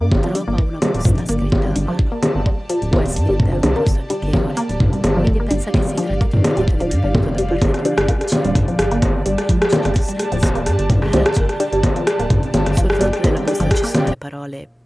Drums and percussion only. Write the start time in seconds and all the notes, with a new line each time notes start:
0.12 kick, low bongo
0.35 open hi-hat
0.58 kick
0.82 open hi-hat, low bongo
0.94 open hi-hat
1.05 kick, mid tom
1.18 open hi-hat
1.29 open hi-hat
1.52 kick, low bongo
1.76 open hi-hat
1.99 kick
2.23 open hi-hat, low bongo
2.46 kick
2.69 open hi-hat
2.82 open hi-hat
2.93 kick, low bongo
3.05 open hi-hat
3.16 open hi-hat
3.40 kick, mid tom
3.63 open hi-hat, low bongo
3.87 kick
4.10 open hi-hat
4.33 kick, low bongo
4.57 open hi-hat
4.69 open hi-hat
4.80 kick, mid tom
4.93 open hi-hat
5.04 open hi-hat, low bongo
5.27 kick
5.51 open hi-hat
5.74 kick, low bongo
5.98 open hi-hat
6.21 kick
6.34 mid tom
6.44 open hi-hat, low bongo
6.57 open hi-hat
6.68 kick
6.80 open hi-hat
6.91 open hi-hat
7.15 kick, mid tom, low bongo
7.38 open hi-hat
7.62 kick, closed hi-hat, low bongo
7.74 cross-stick, closed hi-hat
7.85 open hi-hat
7.98 cross-stick, closed hi-hat
8.08 kick, closed hi-hat
8.21 cross-stick, closed hi-hat
8.32 open hi-hat, low bongo
8.45 open hi-hat
8.55 kick, cross-stick, closed hi-hat, mid tom
8.68 open hi-hat
8.79 cross-stick, open hi-hat
8.91 closed hi-hat
9.02 kick, cross-stick, closed hi-hat, low bongo
9.26 open hi-hat
9.38 cross-stick, closed hi-hat
9.49 kick, closed hi-hat
9.62 cross-stick, closed hi-hat
9.73 open hi-hat, low bongo
9.85 cross-stick, closed hi-hat
9.96 kick, closed hi-hat
10.09 closed hi-hat
10.19 cross-stick, open hi-hat
10.32 open hi-hat
10.43 kick, cross-stick, closed hi-hat, low bongo
10.55 open hi-hat
10.66 cross-stick, open hi-hat
10.79 closed hi-hat
10.90 kick, closed hi-hat, mid tom
11.02 cross-stick
11.13 open hi-hat, low bongo
11.26 cross-stick, closed hi-hat
11.37 kick, closed hi-hat
11.49 cross-stick, closed hi-hat
11.60 open hi-hat
11.73 closed hi-hat
11.83 kick, cross-stick, closed hi-hat, low bongo
11.96 closed hi-hat
12.07 cross-stick, open hi-hat
12.19 open hi-hat
12.30 kick, cross-stick, closed hi-hat, mid tom
12.43 open hi-hat
12.54 open hi-hat, low bongo
12.66 cross-stick, closed hi-hat
12.77 kick, closed hi-hat
12.90 cross-stick
13.01 open hi-hat
13.13 cross-stick, closed hi-hat
13.24 kick, closed hi-hat, low bongo
13.37 closed hi-hat
13.48 cross-stick, open hi-hat
13.60 closed hi-hat
13.71 kick, cross-stick, closed hi-hat
13.84 closed hi-hat
13.94 cross-stick, open hi-hat, low bongo
14.07 open hi-hat